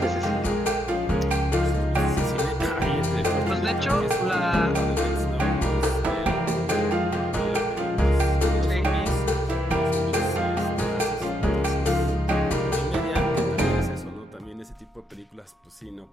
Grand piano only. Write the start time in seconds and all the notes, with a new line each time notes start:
0.02 F3 F4 F5
0.45 G#3 G#4 A#4
0.88 F3 F4 F5
1.09 G#3 G#4 A#4
1.53 F3 F4 F5
1.96 G#3 G#4 C#5
2.17 G3 G4 A#4
2.60 E3 E4 E5
2.82 G3 G4 A#4
3.25 G#3 G#4 C5
3.46 F3 F4 F5
3.89 G#3 G#4 A#4
4.33 F3 F4 F5
4.54 G#3 G#4 A#4
4.97 F3 F4 F5
5.40 G#3 G#4 C#5
5.62 G3 G4 A#4
6.05 E3 E4 E5
6.26 G3 G4 A#4
6.69 G#3 G#4 C5
6.91 F3 F4 F5
7.34 G#3 G#4 A#4
7.77 F3 F4 F5
7.98 G#3 G#4 A#4
8.41 F3 F4 F5
8.85 G#3 G#4 C#5
9.06 G3 G4 A#4
9.50 E3 E4 E5
9.71 G3 G4 A#4
10.14 G#3 G#4 C5
10.36 F3 F4 F5
10.79 G#3 G#4 A#4
11.22 F3 F4 F5
11.43 G#3 G#4 A#4
11.86 F3 F4 F5
12.29 G#3 G#4 C#5
12.51 G3 G4 A#4
12.94 E3 E4 E5
13.16 G3 G4 A#4
13.58 F3 C4 D#4 F4 G#4 C5